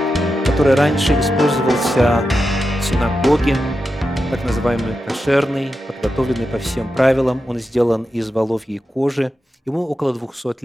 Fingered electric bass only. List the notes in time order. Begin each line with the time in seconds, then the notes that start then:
0.15 F2
0.46 G2
0.93 G2
1.07 G2
2.01 D2
2.31 G1
2.93 F2
3.25 G1
3.40 C2
3.72 G1
4.01 F1
4.32 G1
4.48 G1
6.04 G1
6.66 F2
6.98 G1
7.13 C2
7.45 G1
7.74 F1
8.07 G1
8.22 G1
8.53 F1
9.01 A#1
9.15 G1
9.45 C2